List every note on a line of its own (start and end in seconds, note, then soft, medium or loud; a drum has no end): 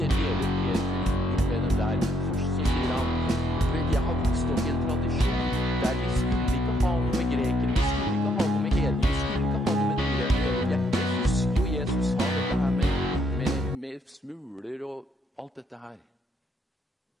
0.00 0.10 F#3 medium
0.09 0.38 F#1 medium
0.09 2.63 F#2 medium
0.09 2.65 C#3 medium
0.09 2.65 F#3 medium
0.09 kick medium
0.09 closed hi-hat medium
0.42 0.70 F#1 medium
0.42 closed hi-hat medium
0.73 1.02 F#1 medium
0.73 snare loud
0.73 closed hi-hat medium
1.06 1.34 F#1 medium
1.06 kick medium
1.06 closed hi-hat medium
1.38 1.66 F#1 medium
1.38 kick medium
1.38 closed hi-hat medium
1.70 1.98 F#1 medium
1.70 kick medium
1.70 closed hi-hat medium
2.01 2.30 F#1 medium
2.01 snare medium
2.01 closed hi-hat medium
2.33 2.66 F#1 medium
2.33 closed hi-hat soft
2.65 2.94 E1 medium
2.65 5.19 E2 medium
2.65 5.20 B2 medium
2.65 5.21 E3 medium
2.65 kick medium
2.65 closed hi-hat medium
2.82 snare soft
2.97 3.26 E1 medium
2.97 closed hi-hat medium
3.29 3.58 E1 medium
3.29 snare medium
3.29 closed hi-hat medium
3.60 3.89 E1 medium
3.60 kick medium
3.60 closed hi-hat medium
3.93 4.21 E1 medium
3.93 kick medium
3.93 closed hi-hat medium
4.24 4.53 E1 medium
4.24 kick medium
4.24 closed hi-hat medium
4.57 4.85 E1 medium
4.57 snare medium
4.57 closed hi-hat medium
4.87 5.16 E1 medium
4.87 closed hi-hat soft
5.21 5.49 B1 medium
5.21 7.74 B2 medium
5.21 7.75 F#3 medium
5.21 7.75 B3 medium
5.21 kick loud
5.21 closed hi-hat medium
5.52 5.80 B1 medium
5.52 closed hi-hat medium
5.84 6.13 B1 medium
5.84 snare medium
5.84 closed hi-hat medium
6.16 6.44 B1 medium
6.16 kick medium
6.16 closed hi-hat medium
6.32 kick medium
6.48 6.76 B1 medium
6.48 kick medium
6.48 closed hi-hat medium
6.80 7.08 B1 medium
6.80 kick medium
6.80 closed hi-hat medium
7.12 7.40 B1 medium
7.12 snare medium
7.12 closed hi-hat medium
7.43 7.72 B1 medium
7.43 closed hi-hat soft
7.75 7.97 C#2 medium
7.75 8.06 C#3 medium
7.75 8.08 C#3 medium
7.75 8.06 G#3 medium
7.75 8.07 G#3 medium
7.75 8.07 C#4 medium
7.75 8.08 C#4 medium
7.75 8.09 F4 medium
7.75 8.09 G#4 medium
7.75 kick loud
7.75 crash medium
8.06 8.28 G#2 medium
8.06 8.37 C#3 medium
8.06 8.24 G#3 medium
8.06 8.37 G#3 medium
8.06 8.25 C#4 medium
8.10 8.25 F4 medium
8.10 8.23 G#4 medium
8.24 8.41 C#4 soft
8.24 8.41 F4 soft
8.24 8.40 G#4 medium
8.39 8.60 G#2 medium
8.39 8.69 C#3 medium
8.39 8.56 C#3 medium
8.39 8.69 G#3 medium
8.39 8.56 G#3 medium
8.39 8.57 C#4 medium
8.39 8.56 F4 medium
8.39 8.55 G#4 medium
8.39 snare medium
8.39 open hi-hat soft
8.56 8.72 C#4 soft
8.56 8.72 F4 soft
8.56 8.72 G#4 soft
8.71 8.93 C#2 medium
8.71 9.00 C#3 medium
8.71 8.87 G#3 medium
8.71 9.00 G#3 medium
8.71 8.88 C#4 medium
8.71 8.87 F4 medium
8.71 8.85 G#4 medium
8.71 kick medium
8.71 snare soft
8.86 9.34 C#4 soft
8.86 9.35 F4 soft
8.86 9.34 G#4 medium
9.02 9.24 C#2 medium
9.02 9.33 C#3 medium
9.02 9.33 G#3 medium
9.02 9.34 C#4 medium
9.02 kick loud
9.02 open hi-hat soft
9.34 9.56 C#2 medium
9.34 9.64 C#3 medium
9.34 9.50 G#3 medium
9.34 9.64 G#3 medium
9.34 9.51 C#4 medium
9.34 9.51 F4 medium
9.34 9.50 G#4 medium
9.51 9.66 C#4 soft
9.51 9.66 F4 soft
9.51 9.67 G#4 soft
9.66 9.87 G#2 medium
9.66 9.98 C#3 medium
9.66 9.95 C#3 medium
9.66 9.96 G#3 medium
9.66 9.95 G#3 medium
9.66 9.98 C#4 medium
9.66 9.99 F4 medium
9.66 9.99 G#4 medium
9.66 snare loud
9.66 open hi-hat soft
9.97 10.19 C#2 medium
9.97 10.28 C#3 medium
9.97 10.14 G#3 medium
9.97 10.28 G#3 medium
9.97 10.15 C#4 medium
9.97 10.29 C#4 medium
9.97 10.15 F4 medium
9.97 10.13 G#4 medium
10.14 10.31 C#4 soft
10.14 10.31 F4 soft
10.14 10.30 G#4 soft
10.29 10.51 B1 medium
10.29 10.60 B2 medium
10.29 10.62 B2 medium
10.29 10.62 D#3 medium
10.29 10.60 F#3 medium
10.29 10.61 B3 medium
10.29 10.62 B3 medium
10.29 10.62 D#4 medium
10.29 10.63 B4 medium
10.29 kick loud
10.29 open hi-hat soft
10.61 10.82 F#2 medium
10.61 10.91 B2 medium
10.61 10.78 F#3 medium
10.61 10.91 F#3 medium
10.61 10.78 B3 medium
10.61 10.78 D#4 medium
10.61 10.77 B4 medium
10.78 10.94 F#3 soft
10.78 10.94 B3 soft
10.78 10.94 D#4 soft
10.78 10.94 B4 medium
10.93 11.14 F#2 medium
10.93 11.23 B2 medium
10.93 11.10 B2 medium
10.93 11.10 D#3 medium
10.93 11.24 F#3 medium
10.93 11.10 F#3 medium
10.93 11.24 B3 medium
10.93 11.10 B3 medium
10.93 11.09 D#4 medium
10.93 11.08 B4 medium
10.93 snare medium
10.93 open hi-hat medium
11.09 11.24 F#3 soft
11.09 11.26 B3 soft
11.09 11.26 D#4 medium
11.09 11.25 B4 medium
11.24 11.46 B1 medium
11.24 11.54 B2 medium
11.24 11.41 F#3 medium
11.24 11.54 F#3 medium
11.24 11.42 B3 medium
11.24 11.41 D#4 medium
11.24 kick medium
11.28 11.40 B4 medium
11.41 11.87 F#3 soft
11.41 11.88 B3 soft
11.41 11.89 D#4 medium
11.41 11.89 B4 medium
11.56 11.77 B1 medium
11.56 11.85 B2 medium
11.56 11.86 F#3 medium
11.56 kick loud
11.56 open hi-hat medium
11.87 12.08 B1 medium
11.87 12.17 B2 medium
11.87 12.04 F#3 medium
11.87 12.18 F#3 medium
11.87 12.05 B3 medium
11.87 12.04 D#4 medium
11.87 12.03 B4 medium
12.04 12.21 F#3 soft
12.04 12.21 B3 soft
12.04 12.20 D#4 soft
12.04 12.20 B4 medium
12.19 12.40 F#2 medium
12.19 12.50 B2 medium
12.19 12.52 B2 medium
12.19 12.52 D#3 medium
12.19 12.50 F#3 medium
12.19 12.50 B3 medium
12.19 snare loud
12.19 open hi-hat medium
12.23 12.51 B3 medium
12.23 12.52 D#4 medium
12.23 12.53 B4 medium
12.51 12.72 B1 medium
12.51 12.80 B2 medium
12.51 12.67 F#3 medium
12.51 12.81 F#3 medium
12.51 12.67 B3 medium
12.51 12.67 D#4 medium
12.51 12.65 B4 medium
12.66 12.82 F#3 soft
12.66 12.83 B3 soft
12.66 12.83 D#4 soft
12.66 12.83 B4 soft
12.82 13.04 F#1 medium
12.82 13.13 F#2 medium
12.82 13.14 C#3 medium
12.82 13.14 F#3 medium
12.82 13.15 C#4 medium
12.82 13.16 F#4 medium
12.82 13.16 A#4 medium
12.82 kick loud
12.82 open hi-hat medium
13.14 13.36 C#2 medium
13.14 13.44 F#2 medium
13.14 13.44 C#3 medium
13.14 13.31 F#3 medium
13.14 13.31 C#4 medium
13.14 13.31 F#4 medium
13.14 13.29 A#4 medium
13.30 13.46 C#4 soft
13.30 13.46 F#4 medium
13.30 13.46 A#4 medium
13.45 13.67 C#2 medium
13.45 13.75 F#2 medium
13.45 13.75 C#3 medium
13.45 13.62 F#3 medium
13.45 13.63 C#4 medium
13.45 13.63 F#4 medium
13.45 13.62 A#4 medium
13.45 snare loud
13.45 open hi-hat soft
13.63 13.75 C#4 soft
13.63 13.75 F#4 soft
13.63 13.75 A#4 medium